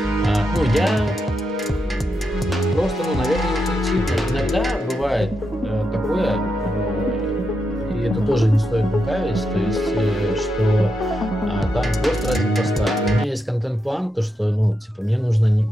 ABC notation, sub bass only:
X:1
M:4/4
L:1/16
Q:1/4=145
K:G#m
V:1 name="Sub bass" clef=bass
G,,,6 F,,, G,,4 z4 z | F,,,6 E,,, F,,4 E,,, z2 F,,, z | F,,,6 E,,, F,, F,,,6 z2 | G,,,16- |
G,,,16 | F,,,16- | F,,,16 | G,,,6 F,,, G,,4 F,,, z2 G,,, z |]